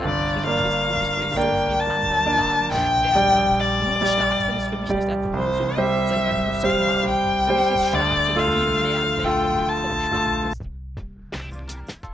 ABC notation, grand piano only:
X:1
M:3/4
L:1/8
Q:1/4=68
K:Gdor
V:1 name="Grand piano"
G,,, [B,Dd]2 [B,Dd]2 [B,Dd] | B,,, [G,Gd]2 [G,Gd]2 [G,Gd] | C,, [G,Gc]2 [G,Gc]2 [G,Gc] | D,, [A,FA]2 [A,FA]2 [A,FA] |]